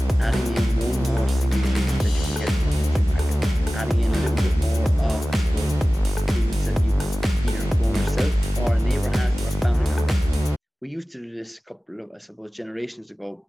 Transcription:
0.00 1.98 C2 medium
0.10 kick loud
0.10 ride medium
0.10 cabasa medium
0.21 open hi-hat medium
0.21 cabasa soft
0.33 cross-stick medium
0.33 snare medium
0.33 open hi-hat loud
0.46 cabasa medium
0.57 kick loud
0.57 snare loud
0.57 ride medium
0.57 cabasa medium
0.70 cabasa soft
0.81 open hi-hat loud
0.93 cabasa medium
1.05 ride medium
1.05 cabasa medium
1.17 cross-stick medium
1.17 cabasa soft
1.29 open hi-hat medium
1.41 cabasa medium
1.52 snare medium
1.52 ride medium
1.52 cabasa medium
1.64 snare medium
1.64 cabasa soft
1.76 snare medium
1.76 open hi-hat loud
1.88 snare medium
1.88 cabasa medium
2.00 5.79 D2 medium
2.00 kick loud
2.00 crash loud
2.00 ride medium
2.00 cabasa medium
2.12 cabasa soft
2.24 open hi-hat loud
2.36 cross-stick medium
2.36 cabasa medium
2.48 kick loud
2.48 snare loud
2.48 ride medium
2.48 cabasa medium
2.60 cabasa soft
2.72 open hi-hat loud
2.84 cabasa medium
2.95 kick loud
2.95 ride medium
2.95 cabasa medium
3.08 cabasa soft
3.19 cross-stick medium
3.19 open hi-hat loud
3.32 cabasa medium
3.43 kick loud
3.43 snare loud
3.43 ride medium
3.43 cabasa medium
3.55 cabasa soft
3.67 cross-stick medium
3.67 open hi-hat loud
3.79 cabasa medium
3.91 kick loud
3.91 ride medium
3.91 cabasa medium
4.03 open hi-hat medium
4.03 cabasa soft
4.14 snare medium
4.14 open hi-hat loud
4.26 cross-stick medium
4.26 cabasa medium
4.38 kick loud
4.38 snare loud
4.38 ride medium
4.38 cabasa medium
4.51 cabasa soft
4.62 open hi-hat loud
4.74 cabasa medium
4.86 kick loud
4.86 ride medium
4.86 cabasa medium
4.98 cabasa soft
5.10 open hi-hat loud
5.22 cabasa medium
5.33 kick loud
5.33 snare loud
5.33 ride medium
5.33 cabasa medium
5.46 cabasa soft
5.57 open hi-hat loud
5.70 cabasa medium
5.81 9.60 G1 medium
5.81 kick loud
5.81 ride medium
5.81 cabasa medium
5.94 cabasa soft
6.05 open hi-hat loud
6.17 cross-stick medium
6.17 cabasa medium
6.29 kick loud
6.29 snare loud
6.29 ride medium
6.29 cabasa medium
6.41 cabasa soft
6.53 open hi-hat loud
6.65 cabasa medium
6.76 kick loud
6.76 ride medium
6.76 cabasa medium
6.89 cabasa soft
7.00 cross-stick medium
7.00 open hi-hat loud
7.13 cabasa medium
7.24 kick loud
7.24 snare loud
7.24 ride medium
7.24 cabasa medium
7.36 cabasa soft
7.48 cross-stick medium
7.48 open hi-hat loud
7.60 cabasa medium
7.71 kick loud
7.71 ride medium
7.71 cabasa medium
7.83 open hi-hat medium
7.83 cabasa soft
7.95 snare medium
7.95 open hi-hat loud
8.07 cross-stick medium
8.07 cabasa medium
8.19 kick loud
8.19 snare loud
8.19 ride medium
8.19 cabasa medium
8.32 cabasa soft
8.43 open hi-hat loud
8.55 cabasa medium
8.67 kick loud
8.67 ride medium
8.67 cabasa medium
8.79 cabasa soft
8.91 open hi-hat loud
9.03 cabasa medium
9.14 kick loud
9.14 snare loud
9.14 ride medium
9.14 cabasa medium
9.27 cabasa soft
9.38 open hi-hat loud
9.51 cabasa medium
9.62 10.56 D2 medium
9.62 kick loud
9.62 ride medium
9.62 cabasa medium
9.74 cabasa soft
9.86 open hi-hat loud
9.98 cross-stick medium
9.98 cabasa medium
10.10 kick loud
10.10 snare loud
10.10 ride medium
10.10 cabasa medium
10.22 cabasa soft
10.33 open hi-hat loud
10.46 cabasa medium

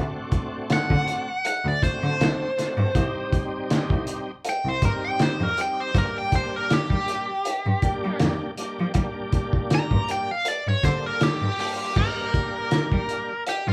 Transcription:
0.00 1.31 A3 medium
0.00 1.31 C4 medium
0.00 1.31 D4 medium
0.00 1.32 F#4 medium
0.32 kick medium
0.32 closed hi-hat medium
0.70 1.44 F#5 loud
0.70 snare loud
0.70 closed hi-hat medium
0.90 0.98 D3 medium
0.90 kick medium
1.08 closed hi-hat medium
1.45 1.65 F#5 medium
1.45 closed hi-hat medium
1.65 1.73 D2 medium
1.65 1.83 D5 medium
1.83 2.51 A3 medium
1.83 2.51 C4 medium
1.83 2.51 D4 medium
1.83 2.51 F#4 medium
1.83 4.04 C5 medium
1.83 kick medium
1.83 closed hi-hat medium
2.02 2.10 D3 medium
2.21 2.29 C2 medium
2.21 snare loud
2.21 closed hi-hat medium
2.58 2.92 A3 medium
2.58 2.92 C4 medium
2.58 2.92 D4 medium
2.58 2.92 F#4 medium
2.58 snare soft
2.58 closed hi-hat medium
2.77 2.85 G2 medium
2.95 3.03 C2 medium
2.95 4.31 G3 medium
2.95 4.31 C4 medium
2.95 4.31 D#4 medium
2.95 4.31 G4 medium
2.95 kick loud
2.95 closed hi-hat medium
3.32 kick medium
3.32 closed hi-hat medium
3.70 snare loud
3.70 closed hi-hat medium
3.90 3.98 C2 medium
3.90 kick medium
4.07 closed hi-hat medium
4.45 closed hi-hat medium
4.49 4.67 G5 medium
4.65 4.73 C2 medium
4.65 4.85 C5 medium
4.82 4.90 G2 medium
4.82 5.50 G3 medium
4.82 5.51 C4 medium
4.82 5.51 D#4 medium
4.82 5.51 G4 medium
4.82 5.04 A#4 medium
4.82 kick medium
4.82 closed hi-hat medium
5.04 5.21 G5 medium
5.19 5.43 C5 medium
5.19 snare loud
5.19 closed hi-hat medium
5.40 5.48 F2 medium
5.40 5.59 A#4 medium
5.57 5.92 G3 medium
5.57 5.92 C4 medium
5.57 5.92 D#4 medium
5.57 5.92 G4 medium
5.57 5.79 G5 medium
5.57 closed hi-hat medium
5.80 5.96 C5 medium
5.94 6.02 G2 medium
5.94 7.31 G3 medium
5.94 7.31 A#3 medium
5.94 7.31 D4 medium
5.94 7.31 G4 medium
5.94 kick loud
5.94 closed hi-hat medium
5.98 6.17 A#4 medium
6.18 6.34 G5 medium
6.32 6.54 C5 medium
6.32 kick medium
6.32 closed hi-hat medium
6.56 6.74 A#4 medium
6.70 8.18 G4 loud
6.70 snare loud
6.70 closed hi-hat medium
6.90 6.98 G3 medium
6.90 kick medium
7.08 closed hi-hat medium
7.45 closed hi-hat medium
7.66 7.74 G2 medium
7.82 8.51 G3 medium
7.82 8.51 A#3 medium
7.82 8.51 D4 medium
7.82 8.51 G4 loud
7.82 kick medium
7.82 closed hi-hat medium
8.04 8.12 G3 medium
8.20 8.29 F2 medium
8.20 snare loud
8.20 closed hi-hat medium
8.57 8.92 G3 medium
8.57 8.92 A#3 medium
8.57 8.92 D4 medium
8.57 8.93 G4 medium
8.57 closed hi-hat medium
8.79 8.87 F3 medium
8.94 9.03 G3 medium
8.94 10.32 G3 medium
8.94 10.32 A#3 medium
8.94 10.32 D4 medium
8.94 10.32 G4 medium
8.94 kick loud
8.94 closed hi-hat medium
9.32 kick medium
9.32 closed hi-hat medium
9.53 kick medium
9.70 snare loud
9.70 closed hi-hat medium
9.75 10.09 A#5 medium
9.91 9.99 G2 medium
9.91 kick medium
10.08 10.30 G5 medium
10.08 closed hi-hat medium
10.31 10.48 F5 medium
10.45 10.67 D5 medium
10.45 closed hi-hat medium
10.67 10.75 G2 medium
10.67 10.84 C#5 medium
10.83 10.91 D3 medium
10.83 11.52 G3 medium
10.83 11.52 A#3 medium
10.83 11.52 D4 medium
10.83 11.52 A4 medium
10.83 11.04 C5 medium
10.83 kick medium
10.83 closed hi-hat medium
11.06 11.23 A#4 medium
11.21 11.59 G4 medium
11.21 snare loud
11.21 closed hi-hat medium
11.41 11.49 G2 medium
11.59 11.93 G3 medium
11.59 11.93 A#3 medium
11.59 11.93 D4 medium
11.59 11.94 F4 medium
11.59 11.96 G4 medium
11.59 open hi-hat medium
11.96 12.04 G2 medium
11.96 13.33 G3 medium
11.96 13.33 A#3 medium
11.96 13.33 D4 medium
11.96 13.34 G4 medium
11.96 13.43 A#4 medium
11.96 kick loud
11.96 crash medium
12.34 kick medium
12.34 closed hi-hat medium
12.71 snare loud
12.71 closed hi-hat medium
12.92 13.00 G3 medium
12.92 kick medium
13.09 closed hi-hat medium
13.47 13.68 G4 medium
13.47 closed hi-hat medium
13.67 13.72 G2 medium
13.67 13.72 F4 medium

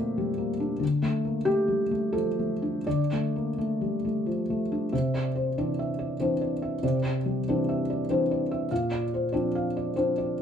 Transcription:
0.00 0.77 A#2 soft
0.00 0.84 A3 soft
0.00 0.38 A#3 soft
0.00 0.84 C4 soft
0.00 0.48 D5 medium
0.00 0.84 E5 medium
0.18 0.52 G3 soft
0.38 0.73 A#3 soft
0.60 0.82 D4 soft
0.80 2.81 D3 soft
1.02 1.38 A3 soft
1.25 1.47 A#3 soft
1.45 1.82 A3 soft
1.45 2.12 G4 medium
1.68 1.90 G3 soft
1.91 2.27 A3 soft
2.13 2.51 F3 soft
2.13 2.85 A4 medium
2.39 2.77 A3 soft
2.62 3.01 D4 soft
2.87 4.89 D3 soft
2.87 4.26 D5 medium
3.13 3.49 A3 soft
3.36 3.58 A#3 soft
3.58 3.95 A3 soft
3.81 4.04 G3 soft
4.05 4.40 A3 soft
4.26 4.62 F3 soft
4.50 4.85 A3 soft
4.72 4.93 D4 soft
4.93 5.54 C3 soft
4.93 5.26 E5 soft
5.14 5.48 D5 soft
5.36 5.69 C5 soft
5.58 6.16 E3 soft
5.58 6.16 C4 soft
5.58 6.16 D4 soft
5.58 5.91 D5 soft
5.79 6.12 E5 soft
5.99 6.32 D5 soft
6.20 6.79 E3 soft
6.20 6.80 C4 soft
6.20 6.80 D4 soft
6.20 6.53 C5 soft
6.41 6.75 D5 soft
6.62 6.96 E5 soft
6.83 7.45 C3 soft
6.83 7.17 D5 soft
7.03 7.37 C5 soft
7.26 7.59 G3 soft
7.48 8.06 E3 soft
7.48 8.06 C4 soft
7.48 8.06 D4 soft
7.48 7.80 D5 soft
7.69 8.01 E5 soft
7.90 8.22 D5 soft
8.10 8.67 E3 soft
8.10 8.67 C4 soft
8.10 8.68 D4 soft
8.10 8.43 C5 soft
8.31 8.63 D5 soft
8.51 8.71 E5 soft
8.71 9.32 A#2 soft
8.71 9.04 F5 soft
8.92 9.25 D5 soft
9.14 9.47 C5 soft
9.32 9.93 F3 soft
9.32 9.93 C4 soft
9.32 9.93 D4 soft
9.32 9.67 D5 soft
9.55 9.89 F5 soft
9.77 10.11 D5 soft
9.96 10.41 F3 soft
9.96 10.41 C4 soft
9.96 10.41 D4 soft
9.96 10.32 C5 soft
10.18 10.41 D5 soft

